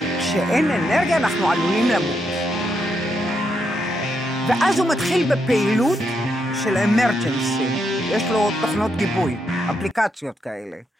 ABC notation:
X:1
M:4/4
L:1/8
Q:1/4=121
K:Fdor
V:1 name="Distorted electric guitar" clef=bass
F,, F, A, C A, F C F, | F,, F, A, C A, F C F, | C,2 B,, C, F, C, C, C, | B,, C,2 B,,2 C,2 G, |
F,,2 E, F,, B,, F,, F,, F,, |]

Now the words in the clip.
כשאין אנרגיה אנחנו עלולים למות. ואז הוא מתחיל בפעילות של אמרג'נסי. יש לו תוכנות גיבוי, אפליקציות כאלה.